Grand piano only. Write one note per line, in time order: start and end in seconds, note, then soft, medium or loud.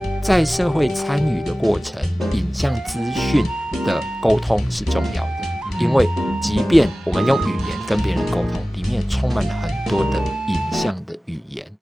2.20 2.30 G#3 medium
2.20 2.30 D4 medium
2.20 2.31 G4 medium
2.20 2.31 C5 medium
3.15 3.31 G3 medium
3.15 3.31 C4 medium
3.15 3.32 F4 medium
3.15 3.32 A#4 medium
3.73 3.88 G3 medium
3.73 3.88 C4 medium
3.73 3.88 F4 medium
3.73 3.89 A#4 medium
4.87 5.02 G3 medium
4.87 5.02 C4 medium
4.87 5.02 F4 medium
4.87 5.02 A#4 medium
6.16 6.27 G3 medium
6.16 6.27 C4 medium
6.16 6.27 F4 medium
6.16 6.27 A#4 medium
6.56 6.85 G#3 medium
6.56 6.85 D4 medium
6.56 6.85 G4 medium
6.56 6.85 C5 medium
7.14 7.56 F3 medium
7.14 7.56 A#3 medium
7.14 7.56 D#4 medium
7.14 7.56 G#4 medium
8.15 8.53 F3 medium
8.15 8.53 A#3 medium
8.15 8.53 D#4 medium
8.15 8.54 G#4 medium
9.97 10.26 D#3 medium
9.97 10.26 G#3 medium
9.97 10.26 D4 medium
9.97 10.26 G4 medium
10.72 10.82 E3 medium
10.72 10.82 A3 medium
10.72 10.82 D4 medium
10.72 10.82 F#4 medium